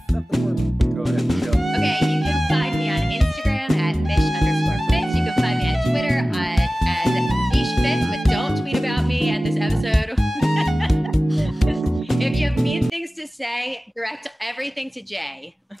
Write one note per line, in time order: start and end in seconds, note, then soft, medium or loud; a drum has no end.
0.09 0.18 E2 medium
0.09 kick medium
0.09 closed hi-hat medium
0.31 0.53 B2 medium
0.31 0.67 E3 medium
0.31 0.68 A3 medium
0.31 0.68 D4 medium
0.31 0.68 E4 medium
0.31 snare medium
0.31 closed hi-hat medium
0.57 0.77 B1 medium
0.57 snare soft
0.57 closed hi-hat medium
0.80 0.90 B2 medium
0.80 1.51 E3 medium
0.80 1.51 A3 medium
0.80 1.51 D4 medium
0.80 1.51 E4 medium
0.80 kick loud
0.93 muted fingered electric bass stroke soft
1.05 1.30 B2 medium
1.05 snare medium
1.18 snare medium
1.29 1.39 F#2 medium
1.29 snare medium
1.42 muted fingered electric bass stroke soft
1.42 snare medium
1.52 1.63 D#2 medium
1.52 1.91 D#3 medium
1.52 1.91 G#3 medium
1.52 1.91 C#4 medium
1.52 1.91 F#4 medium
1.52 2.22 F#5 medium
1.52 kick loud
1.52 closed hi-hat medium
1.65 muted fingered electric bass stroke soft
1.77 1.87 G#2 medium
1.77 closed hi-hat medium
2.00 2.36 D#3 medium
2.00 2.20 D#3 medium
2.00 2.36 G#3 medium
2.00 2.36 C#4 medium
2.00 2.36 F#4 medium
2.00 snare medium
2.00 closed hi-hat medium
2.24 2.44 D#2 medium
2.24 2.51 G#5 loud
2.24 snare soft
2.24 closed hi-hat medium
2.49 3.20 D#3 medium
2.49 2.59 D#3 medium
2.49 3.20 G#3 medium
2.49 3.20 C#4 medium
2.49 3.20 F#4 medium
2.49 3.22 F5 medium
2.49 closed hi-hat medium
2.61 muted fingered electric bass stroke soft
2.73 2.99 D#3 medium
2.73 closed hi-hat medium
2.97 3.07 A#1 medium
2.97 closed hi-hat medium
3.10 muted fingered electric bass stroke soft
3.21 3.31 D#2 medium
3.21 3.45 D#5 medium
3.21 kick loud
3.21 closed hi-hat medium
3.35 muted fingered electric bass stroke soft
3.45 3.55 G#2 medium
3.45 kick medium
3.45 closed hi-hat medium
3.69 4.04 D#3 medium
3.69 3.89 D#3 medium
3.69 4.04 G#3 medium
3.69 4.05 C#4 medium
3.69 4.05 F#4 medium
3.69 snare medium
3.69 closed hi-hat medium
3.94 4.13 D#2 medium
3.94 closed hi-hat medium
4.07 4.80 G#5 medium
4.15 4.87 D#3 medium
4.15 4.27 D#3 medium
4.15 4.87 G#3 medium
4.15 4.87 C#4 medium
4.15 4.88 F#4 medium
4.15 kick loud
4.15 snare soft
4.15 closed hi-hat medium
4.30 muted fingered electric bass stroke soft
4.41 4.67 D#3 medium
4.41 kick medium
4.41 snare soft
4.41 closed hi-hat soft
4.66 4.75 A#1 medium
4.66 closed hi-hat medium
4.78 5.04 A5 medium
4.78 muted fingered electric bass stroke soft
4.88 4.99 B1 medium
4.88 5.27 E3 medium
4.88 5.27 A3 medium
4.88 5.27 D4 medium
4.88 5.28 F#4 medium
4.88 kick loud
4.88 closed hi-hat medium
5.02 5.76 F#5 medium
5.02 muted fingered electric bass stroke soft
5.13 5.23 E2 medium
5.13 closed hi-hat medium
5.36 5.57 B2 medium
5.36 5.72 E3 medium
5.36 5.72 A3 medium
5.36 5.72 D4 medium
5.36 5.72 F#4 medium
5.36 snare loud
5.36 closed hi-hat medium
5.61 5.81 B1 loud
5.61 closed hi-hat medium
5.74 5.98 E5 medium
5.84 5.95 B2 medium
5.84 6.55 E3 medium
5.84 6.56 A3 medium
5.84 6.56 D4 medium
5.84 6.56 F#4 medium
5.84 closed hi-hat medium
5.98 muted fingered electric bass stroke soft
6.09 6.33 B2 medium
6.09 snare soft
6.09 closed hi-hat medium
6.33 6.43 F#2 medium
6.33 closed hi-hat medium
6.46 muted fingered electric bass stroke soft
6.57 6.67 B1 medium
6.57 7.32 A5 medium
6.57 kick loud
6.57 closed hi-hat medium
6.70 muted fingered electric bass stroke soft
6.81 6.91 E2 medium
6.81 kick medium
6.81 closed hi-hat medium
7.04 7.25 B2 medium
7.04 7.40 E3 medium
7.04 7.40 A3 medium
7.04 7.40 D4 medium
7.04 7.41 F#4 medium
7.04 snare loud
7.04 closed hi-hat medium
7.29 7.48 B1 loud
7.29 7.52 B5 loud
7.29 closed hi-hat medium
7.52 7.63 B2 medium
7.52 8.23 E3 medium
7.52 8.23 A3 medium
7.52 8.24 D4 medium
7.52 8.24 A4 medium
7.52 8.21 G#5 medium
7.52 kick medium
7.52 closed hi-hat medium
7.66 muted fingered electric bass stroke soft
7.77 8.03 B2 medium
7.77 kick medium
7.77 snare soft
7.77 closed hi-hat medium
8.01 8.11 F#2 medium
8.01 closed hi-hat medium
8.13 muted fingered electric bass stroke soft
8.25 8.35 D#2 medium
8.25 8.64 D#3 medium
8.25 8.64 G#3 medium
8.25 8.64 C#4 medium
8.25 8.64 F#4 medium
8.25 8.42 F#5 medium
8.25 kick loud
8.25 closed hi-hat medium
8.38 muted fingered electric bass stroke soft
8.49 8.59 G#2 medium
8.49 closed hi-hat medium
8.72 9.08 D#3 medium
8.72 8.92 D#3 medium
8.72 9.08 G#3 medium
8.72 9.08 C#4 medium
8.72 9.09 F#4 medium
8.72 snare loud
8.72 closed hi-hat medium
8.97 9.16 D#2 medium
8.97 snare soft
8.97 closed hi-hat medium
9.20 9.92 D#3 medium
9.20 9.31 D#3 loud
9.20 9.92 G#3 medium
9.20 9.92 C#4 medium
9.20 9.92 F4 loud
9.20 closed hi-hat medium
9.33 muted fingered electric bass stroke soft
9.45 9.71 D#3 medium
9.45 closed hi-hat medium
9.69 9.79 A#1 medium
9.69 closed hi-hat medium
9.94 10.03 D#2 medium
9.94 kick loud
9.94 closed hi-hat loud
10.06 muted fingered electric bass stroke soft
10.18 10.27 G#2 medium
10.18 10.40 G#5 medium
10.18 kick medium
10.18 closed hi-hat medium
10.41 10.77 D#3 medium
10.41 10.61 D#3 loud
10.41 10.77 G#3 medium
10.41 10.77 C#4 medium
10.41 10.77 G#4 medium
10.41 10.69 A#5 loud
10.41 snare medium
10.41 closed hi-hat medium
10.65 10.85 D#2 medium
10.65 10.90 F#5 medium
10.65 closed hi-hat medium
10.89 11.60 D#3 medium
10.89 10.99 D#3 medium
10.89 11.60 G#3 medium
10.89 11.60 C#4 medium
10.89 11.60 F#4 medium
10.89 kick loud
10.89 closed hi-hat medium
11.02 muted fingered electric bass stroke soft
11.13 11.39 D#3 medium
11.13 kick medium
11.13 closed hi-hat medium
11.38 11.47 A#1 medium
11.38 closed hi-hat medium
11.50 muted fingered electric bass stroke soft
11.61 11.71 B1 medium
11.61 12.00 E3 medium
11.61 12.00 A3 medium
11.61 12.00 D4 medium
11.61 12.00 F#4 loud
11.61 kick loud
11.61 closed hi-hat medium
11.86 11.96 E2 loud
11.86 closed hi-hat medium
12.09 12.29 B2 medium
12.09 12.44 E3 medium
12.09 12.45 A3 medium
12.09 12.45 D4 medium
12.09 12.45 F#4 medium
12.09 snare loud
12.09 closed hi-hat medium
12.34 12.53 B1 loud
12.34 closed hi-hat medium
12.56 12.68 B2 medium
12.56 12.90 E3 medium
12.56 12.90 A3 medium
12.56 12.90 D4 medium
12.56 12.90 A4 medium
12.56 snare soft
12.56 closed hi-hat medium
12.70 muted fingered electric bass stroke soft
12.81 12.90 B2 loud
12.81 snare soft
12.81 closed hi-hat medium